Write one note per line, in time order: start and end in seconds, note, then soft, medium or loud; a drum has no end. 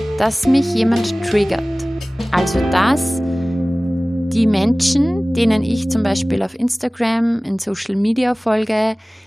0.00 0.21 D2 medium
0.00 0.22 A4 medium
0.25 0.34 D2 soft
0.25 ride soft
0.43 1.27 G2 medium
0.43 0.87 F4 medium
0.43 kick soft
0.43 ride medium
0.91 0.96 G4 medium
0.96 1.07 F4 medium
0.96 snare medium
0.96 hi-hat pedal medium
0.96 ride medium
1.06 1.19 E4 medium
1.20 1.32 F4 medium
1.31 1.48 D2 medium
1.31 1.50 G4 medium
1.31 ride medium
1.49 2.50 C2 medium
1.49 1.98 E4 medium
1.49 kick soft
2.00 hi-hat pedal medium
2.19 snare medium
2.36 2.50 F3 medium
2.36 2.55 A3 medium
2.36 2.59 E4 medium
2.36 2.62 G4 medium
2.36 snare medium
2.51 6.36 F2 medium
2.51 6.38 F3 medium
2.51 6.38 C4 medium
2.51 kick soft
2.51 crash medium
2.56 6.42 A3 medium
2.60 6.46 E4 medium
2.60 6.50 G4 medium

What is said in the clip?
dass mich jemand triggert, also dass die Menschen, denen ich zum Beispiel auf Instagram, in Social Media folge,